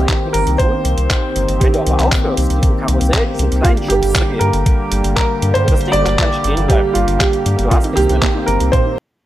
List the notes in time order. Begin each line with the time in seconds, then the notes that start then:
Already playing: D#3 A#3 C4 G4
0.09 kick, clap, closed hi-hat
0.33 G1 A#4, closed hi-hat
0.47 C2, closed hi-hat
0.58 C5, kick, closed hi-hat
0.85 C2, closed hi-hat
0.98 C2, closed hi-hat
1.10 kick, clap, closed hi-hat
1.36 G1, closed hi-hat
1.48 G1, closed hi-hat
1.60 G4, kick, closed hi-hat
1.74 closed hi-hat
1.87 C2, closed hi-hat
1.99 C2, clap, closed hi-hat
2.12 kick, clap, closed hi-hat
2.37 C2, closed hi-hat
2.50 C2, closed hi-hat
2.63 kick, closed hi-hat
2.88 C2, closed hi-hat
3.01 C2, closed hi-hat
3.14 kick, clap, closed hi-hat
3.39 C2, closed hi-hat
3.52 C2, closed hi-hat
3.63 D3 G3 F4, kick, closed hi-hat
3.77 closed hi-hat
3.88 G1 G4, closed hi-hat
4.03 G1, closed hi-hat
4.15 kick, clap, closed hi-hat
4.39 G2 A#4, closed hi-hat
4.53 G1, closed hi-hat
4.66 kick, closed hi-hat
4.92 G1, closed hi-hat
5.04 G1, closed hi-hat
5.16 A#4, kick, clap, closed hi-hat
5.42 G2, closed hi-hat
5.54 G2 C5, closed hi-hat
5.68 kick, closed hi-hat
5.81 closed hi-hat
5.92 G1 D5, closed hi-hat
6.06 G1, clap, closed hi-hat
6.19 kick, clap, closed hi-hat
6.44 G1, closed hi-hat
6.57 G1, closed hi-hat
6.68 G4, kick, closed hi-hat
6.94 G1 F4, closed hi-hat
7.08 G1, closed hi-hat
7.19 G4, kick, clap, closed hi-hat
7.33 closed hi-hat
7.46 G2, closed hi-hat
7.59 G1, closed hi-hat
7.70 D#3 A#3 C4 F4, kick, closed hi-hat
7.84 D#4, closed hi-hat
7.96 C2 A#3 G4, closed hi-hat
8.09 C2 G4, closed hi-hat
8.22 A#3, kick, clap, closed hi-hat
8.35 D#4
8.46 G1 A#3 A#4, closed hi-hat
8.60 C2 G4, closed hi-hat
8.72 A#3 C5, kick, closed hi-hat, high tom
8.86 D#4